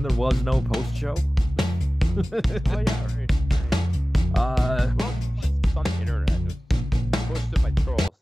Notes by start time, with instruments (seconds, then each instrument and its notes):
0.00 fingered electric bass A#1
0.09 kick, closed hi-hat
0.31 fingered electric bass A#1, kick, closed hi-hat
0.52 fingered electric bass A#1, kick, closed hi-hat
0.74 snare, closed hi-hat
0.95 closed hi-hat
1.16 fingered electric bass C#2, closed hi-hat
1.37 kick, closed hi-hat
1.59 fingered electric bass F2, snare, closed hi-hat
1.80 fingered electric bass C#2, closed hi-hat
2.01 fingered electric bass F2, kick, closed hi-hat
2.23 closed hi-hat
2.44 fingered electric bass A#1, kick, closed hi-hat
2.65 fingered electric bass A#1, kick, closed hi-hat
2.87 snare, closed hi-hat
3.08 closed hi-hat
3.29 fingered electric bass C#2, kick, closed hi-hat
3.50 kick, snare, closed hi-hat
3.72 fingered electric bass F2, snare, closed hi-hat
3.93 fingered electric bass C#2, closed hi-hat
4.15 fingered electric bass F2, kick, closed hi-hat
4.36 kick, closed hi-hat
4.57 fingered electric bass A#1, kick, closed hi-hat
4.79 fingered electric bass A#1, kick, closed hi-hat
4.99 snare, closed hi-hat
5.21 closed hi-hat
5.42 fingered electric bass C#2, closed hi-hat
5.63 kick, closed hi-hat
5.85 fingered electric bass F2, snare, closed hi-hat
6.06 fingered electric bass C#2, closed hi-hat
6.27 fingered electric bass F2, kick, closed hi-hat
6.49 closed hi-hat
6.70 fingered electric bass A#1, kick, closed hi-hat
6.92 fingered electric bass A#1, kick, closed hi-hat
7.13 snare, closed hi-hat
7.35 snare, closed hi-hat
7.56 fingered electric bass C#2, kick, closed hi-hat
7.77 kick, closed hi-hat
7.98 fingered electric bass F2, snare, closed hi-hat